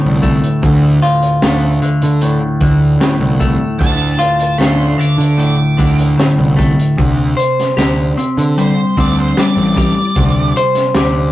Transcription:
Already playing: D2 A2 D3 A3 F4 D6
0.06 C2
0.23 A3, kick, closed hi-hat
0.44 closed hi-hat
0.62 D2, kick, closed hi-hat
1.02 F4, closed hi-hat
1.23 closed hi-hat
1.42 D2 A3, snare, closed hi-hat
1.82 D3, closed hi-hat
2.02 D3, closed hi-hat
2.21 A2, closed hi-hat
2.61 D2 D3, kick, closed hi-hat
3.00 A2, snare, closed hi-hat
3.20 C2
3.40 A3, kick, closed hi-hat
3.78 D2 A5, kick, closed hi-hat
4.19 F4, closed hi-hat
4.40 closed hi-hat
4.58 D2 A3 C6, snare, closed hi-hat
4.98 D3 D6, closed hi-hat
5.18 D3, closed hi-hat
5.38 A2 D6, closed hi-hat
5.78 D2 D3, kick, closed hi-hat
5.99 closed hi-hat
6.17 A2, snare, closed hi-hat
6.38 C2
6.56 A3, kick, closed hi-hat
6.79 closed hi-hat
6.97 D2 C3, kick, closed hi-hat
7.37 C5, closed hi-hat
7.60 snare, closed hi-hat
7.77 D2 G4, snare, closed hi-hat
8.18 C4, closed hi-hat
8.38 D3, closed hi-hat
8.58 G3 C5, closed hi-hat
8.97 D2 C4 D5, kick, closed hi-hat
9.19 C5
9.37 G3 D5, snare, closed hi-hat
9.57 A1
9.77 G4 D5, kick, closed hi-hat
10.16 D2 C3, kick, closed hi-hat
10.56 C5, closed hi-hat
10.75 snare, closed hi-hat
10.95 D2 G4, snare, closed hi-hat

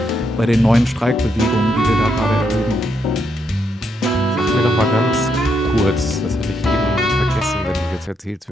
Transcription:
Already playing: E2
0.09 A3 B3 C4 D#4 A4, ride
0.20 B1, kick
0.53 C2, kick, hi-hat pedal, ride
0.74 snare, ride
0.86 E2, kick, ride
1.06 G3 B3 D4 E4 F#4
1.18 D2, kick, hi-hat pedal, ride
1.39 B2 E4, snare, ride
1.52 F#1
1.73 D3 F#4
1.84 G1, kick, hi-hat pedal, ride
2.05 C3 E4, ride
2.17 G#1 A#2, kick, ride
2.22 D4
2.39 G#2 C4
2.50 A#1, kick, hi-hat pedal, ride
2.70 F#3 A#3 C4 D#4 F4, ride
2.82 C2, kick, ride
3.04 F#3 A#3 C4 D#4 F4
3.16 D#2, kick, hi-hat pedal, ride
3.36 ride
3.48 G2, kick, ride
3.81 A2, kick, hi-hat pedal, ride
4.02 B2 E4, snare, ride
4.14 G2
4.34 D3 F#4
4.47 F#2 G3 A3 B3 D4 F#4, kick, hi-hat pedal, ride
4.79 A2 C3 E3 A3 B3 C4 E4 G4, kick, ride
5.13 C2, kick, hi-hat pedal, ride
5.32 D3, snare, ride
5.37 F#4
5.45 D2, kick, ride
5.66 kick
5.78 D#2 D#3 A3 C4 D4 F#4, kick, hi-hat pedal, ride
5.98 kick, ride
6.10 G1 G3 A3 B3 D4 F#4, kick, ride
6.31 kick
6.43 A1, kick, hi-hat pedal, ride
6.64 G3 A3 B3 D4 E4 F#4, kick, crash
6.76 B1
6.97 F#4
7.09 C2, kick, hi-hat pedal, ride
7.29 E4, snare
7.41 C#2 D#4, kick, ride
7.64 C#4
7.74 E2, kick, hi-hat pedal, ride

